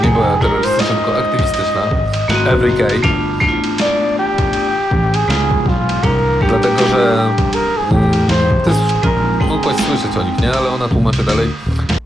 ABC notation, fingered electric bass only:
X:1
M:4/4
L:1/16
Q:"Swing 16ths" 1/4=80
K:Fdor
V:1 name="Fingered electric bass" clef=bass
F,,,2 z8 A,,,2 A,,,2 _G,,,2 | G,,,2 z8 =A,,,2 _D,,2 _C,,2 | C,,2 z8 =E,,2 E,,2 =A,,,2 | B,,,2 z8 C,,2 D,, z E,,, =E,,, |]